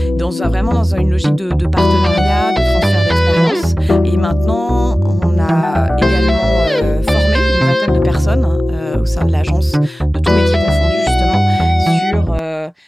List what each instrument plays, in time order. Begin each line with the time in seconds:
Already playing: fm electric piano F#3 C4 E4 B4
0.05 fm bass B1
0.44 fm bass A1
0.71 fm bass E2
0.97 fm bass D2
1.24 fm bass D3
1.50 fm bass D2
1.64 fm bass D#2
1.76 fm bass E2, fm electric piano G3 E4 F#4 D5, lead electric guitar B4
2.04 lead electric guitar D5
2.18 fm bass D2, lead electric guitar F#5
2.57 fm bass B1, lead electric guitar E5
2.83 fm bass G2, lead electric guitar D5
3.10 fm bass E2, lead electric guitar B4
3.36 fm bass E3
3.63 fm bass E2
3.77 fm bass D#2
3.89 fm bass E2, fm electric piano G3 E4 F#4 D5
4.30 fm bass D2
4.69 fm bass B1
4.96 fm bass G2
5.22 fm bass E2
5.49 fm bass E3, fm electric piano E5 G5
5.63 fm electric piano F#5 A5
5.75 fm bass E2, fm electric piano E5 G5
5.89 fm bass B1, fm electric piano D5 F#5
6.01 fm bass C2, fm electric piano A3 E4 G4 C5, lead electric guitar C5
6.29 lead electric guitar E5
6.43 fm bass A1
6.82 fm bass G1
7.08 fm bass D2, lead electric guitar D5
7.34 fm bass C2, lead electric guitar C5
7.61 fm bass C3
7.87 fm bass D2, fm electric piano B2 E4 F#4 C5
8.02 fm bass C#2
8.14 fm bass D2
8.55 fm bass B1
8.94 fm bass A1
9.21 fm bass E2
9.47 fm bass D2
9.74 fm bass D3
10.00 fm bass D2
10.14 fm bass D#2
10.26 fm bass E2, fm electric piano G3 E4 F#4 D5, lead electric guitar B4
10.54 lead electric guitar E5
10.68 fm bass D2
11.07 fm bass B1, lead electric guitar F#5
11.33 fm bass G2
11.60 fm bass E2
11.86 fm bass E3
12.13 fm bass E2
12.27 fm bass A#1